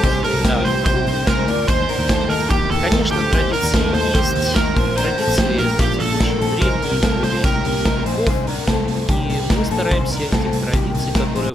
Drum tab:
RD |x-x-x-x-|x-x-x-x-|x-x-x-x-|x-x-x-x-|
HH |popopopo|popo-opo|popopopo|popopopo|
SD |--o---o-|--o---o-|--o---o-|--o---o-|
BD |o-o-o-o-|o-o-o-o-|o-o-o-oo|--o-o-o-|

RD |x-x-x-x-|--------|--------|
HH |popopopo|xoxoxoxo|xoxoxoxo|
SD |--o---o-|--o---o-|--o---o-|
BD |o-o-o-o-|o-o-o-o-|o-o-o-o-|